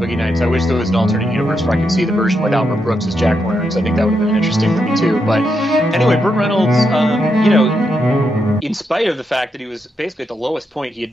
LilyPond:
\new Staff \with { instrumentName = "Cello" } { \clef bass \time 12/8 \key e \major \tempo 4. = 85 e,4. fis,16 gis,16 a,16 b,16 cis16 dis16 e,16 e16 fis16 e16 gis16 fis16 dis16 cis16 b,16 a,16 gis,16 fis,16 | e,16 e16 fis16 gis16 e16 fis16 e,16 gis16 a16 gis16 a16 e16 a,16 e16 b16 cis'16 e16 b16 a,16 cis'16 dis'16 cis'16 dis'16 e16 | b,16 dis16 gis16 a16 dis16 gis16 b,16 a16 b16 a16 b16 dis16 a16 gis16 a16 dis16 b16 dis16 b,16 cis16 b,16 a,16 gis,16 fis,16 | }